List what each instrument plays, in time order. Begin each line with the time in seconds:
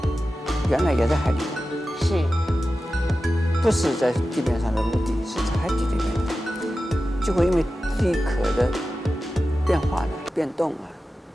Already playing: string section D3 D4 F#4 A4
0.03 sub bass A1, marimba D4 F#4 A4, kick
0.18 closed hi-hat
0.48 sub bass A1, synth bell D6, snare, clap
0.65 kick
0.79 sub bass D2, marimba D4 F#4 A4, synth bell E6, closed hi-hat
1.10 synth bell E6, snare
1.26 sub bass D2, marimba D4 F#4 A4, kick
1.39 cross-stick, snare, clap, closed hi-hat
1.56 synth bell F#6
1.70 marimba D4 F#4 A4
1.87 synth bell D6
2.01 sub bass E2, string section E3 E4 G#4 B4, marimba B3 E4 G#4, kick, closed hi-hat
2.32 synth bell E6
2.48 sub bass B1, marimba B3 E4 G#4, kick
2.63 closed hi-hat
2.93 sub bass B1, synth bell F#6
3.10 kick
3.24 sub bass E2, marimba B3 E4 G#4, synth bell G#6, closed hi-hat
3.55 synth bell E6
3.71 sub bass E2, marimba B3 E4 G#4, kick
3.85 cross-stick, snare, clap, closed hi-hat
4.16 marimba B3 E4 G#4, kick
4.32 snare
4.46 sub bass A1, string section A3 B3, marimba B3 E4 A4, kick, closed hi-hat
4.77 synth bell B5
4.93 sub bass G#1, marimba B3 E4 A4, kick
5.08 closed hi-hat
5.37 sub bass G#1, synth bell C#6, snare, clap
5.55 kick
5.69 sub bass A1, marimba B3 E4 A4, synth bell E6, closed hi-hat
6.00 synth bell E6, snare
6.15 sub bass A1, marimba B3 E4 A4, kick
6.29 cross-stick, snare, clap, closed hi-hat
6.46 synth bell F#6
6.60 marimba B3 E4 A4
6.77 synth bell E6
6.91 sub bass F#1, string section A3 C#4 F#4, marimba C#4 F#4 A4, kick, closed hi-hat
7.22 synth bell E6
7.38 sub bass E1, marimba C#4 F#4 A4, kick
7.52 cross-stick, closed hi-hat
7.83 sub bass E1, synth bell F#6
7.99 kick
8.13 sub bass F#1, marimba C#4 F#4 A4, synth bell A6, closed hi-hat
8.44 synth bell E6, snare
8.60 sub bass F#1, marimba C#4 F#4 A4, kick
8.74 cross-stick, snare, clap, closed hi-hat
9.05 marimba C#4 F#4 A4, kick
9.22 snare
9.36 sub bass D2, string section D3 D4 A4, marimba D4 F#4 A4, kick, closed hi-hat
9.67 synth bell C#6
9.83 sub bass A1, marimba D4 F#4 A4, kick
9.97 closed hi-hat